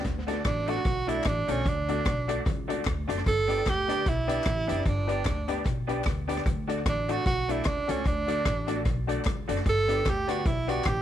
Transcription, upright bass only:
0.05 D2
0.45 A1
0.85 B1
1.26 A1
1.48 B1
1.66 D2
2.06 B1
2.46 C#2
2.87 D2
3.08 F#1
3.26 G1
3.67 D2
4.07 B1
4.46 A1
4.69 F#1
4.86 G1
5.26 D2
5.66 B1
6.06 D2
6.46 D2
6.86 A1
7.26 B1
7.66 C#2
7.89 C#2
8.06 D2
8.46 A1
8.86 B1
9.26 C#2
9.49 F#1
9.66 G1
10.06 D2
10.46 B1
10.86 A1

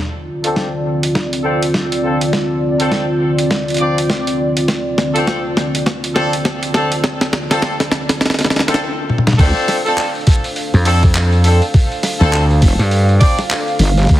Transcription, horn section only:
0.44 C4 D4 F4 A4
1.44 C4 D4 F4 A4
2.03 C4 D4 F4 A4
2.79 C4 D4 F4 A4
3.80 C4 D4 F4 D5
5.15 C4 D4 F4 A4
6.15 C4 D4 F4 A4
6.74 C4 D4 F4 A4
7.50 C4 D4 F4 A4
8.68 C4 D4 F4 A4
9.38 C4 D4 F4 A4
9.85 C4 D4 F4 A4
10.85 C4 D4 F4 A4
11.44 C4 D4 F4 A4
12.20 C4 D4 F4 A4
13.20 C4 D4 F4 D5

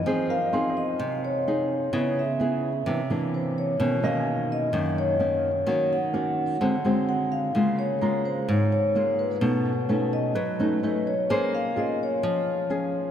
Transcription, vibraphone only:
Already playing: D#5
0.30 F5
0.77 D#5
1.25 C#5
1.95 C#5
2.19 E5
3.34 C5
3.58 C#5
4.05 F5
4.52 D#5
4.98 C#5
5.70 C#5
5.93 F#5
7.09 F#5
7.32 F5
7.79 C#5
8.25 C5
8.49 C#5
8.72 C#5
9.19 B4
9.90 B4
10.13 D#5
10.84 B4
11.07 C#5
11.55 F5
11.79 D#5
12.03 C#5

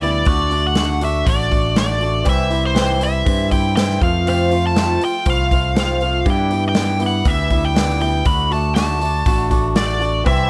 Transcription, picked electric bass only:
Already playing: D2
0.26 D2
1.27 A1
2.26 C2
3.27 G2
4.02 F2
5.27 C2
6.26 G2
7.25 D2
8.26 D2
9.26 A1
10.26 C2

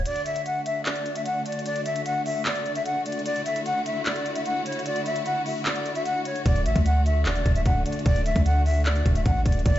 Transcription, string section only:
0.06 D3 A3 D4 F#4
3.26 E4
6.46 D3 A3 D4
9.66 E4 F#4

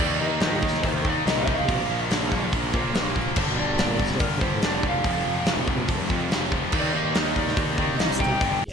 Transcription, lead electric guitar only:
0.00 D5
0.20 D#5
0.44 D#5
0.86 C5
1.09 D5
1.27 D#5
1.48 F5
2.06 D#5
3.38 C5
3.59 D5
3.78 D5
4.20 A#4
4.41 C5
4.64 D5
4.88 F5
6.79 D5
6.96 D#5
7.19 D#5
7.38 D5
7.79 D5
7.97 D#5
8.20 G5

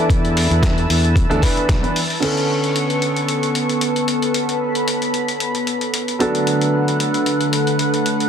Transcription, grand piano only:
Already playing: E3 B3 D4 A4
1.29 E3 B3 D4 A4
1.42 E3 B3 D4 B4
1.82 E3 B3 D4 B4
2.20 D3 B3 C#4 A4
6.19 F#3 B3 D4 A4

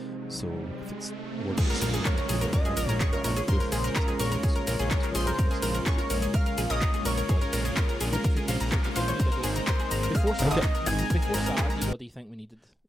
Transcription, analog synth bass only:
1.82 A#1
2.29 A#1
2.77 A#1
2.89 A#1
3.24 A#1
3.72 A#1
4.20 A#1
4.67 A#1
4.79 A#1
5.15 A#1
5.62 A#1
6.10 A#1
6.58 A#1
6.70 A#1
7.05 A#1
7.53 A#1
8.01 A#1
8.48 A#1
8.60 A#1
8.96 A#1
9.43 G#1
9.91 G#1
10.39 G#1
10.51 G#1
10.86 G#1
11.34 G#1
11.82 G#1

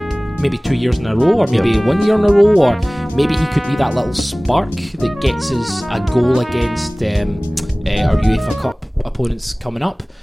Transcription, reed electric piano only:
Already playing: F3 A#3 D#4 G#4
0.65 F3 A#3 D#4 F4
0.92 F3 A#3 D#4 G4
1.48 F3 A#3 D#4 A#4
1.75 F3 A#3 D#4 G4
2.17 F3 A#3 D#4 F4
2.83 D#3 G#3 C#4 F4
3.64 D#3 G#3 C#4 F#4
4.33 D#3 G#3 C#4 F4
4.98 D#3 G#3 C#4 F4
5.26 F3 A#3 D#4 G4
5.81 F3 A#3 D#4 F4
6.07 F3 A#3 D#4 G4
6.49 F3 A#3 D#4 F4
7.15 F3 A#3 D#4 G#4
7.96 F3 A#3 D#4 G#4
8.64 F3 A#3 D#4 G#4

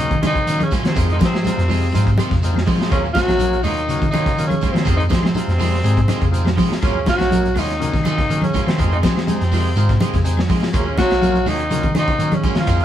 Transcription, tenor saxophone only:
Already playing: D#4
0.27 D#4
0.63 C#4
0.88 C4
1.12 D#4
1.25 C4
2.92 C#4
3.13 F#4
3.64 D#4
4.11 D#4
4.47 C#4
4.72 C4
4.97 D#4
5.11 C4
6.85 C#4
7.09 F#4
7.59 D#4
8.07 D#4
8.44 C#4
8.68 C4
8.93 D#4
9.05 C4
10.75 C#4
10.98 F#4
11.48 D#4
11.99 D#4
12.35 C#4
12.59 F4

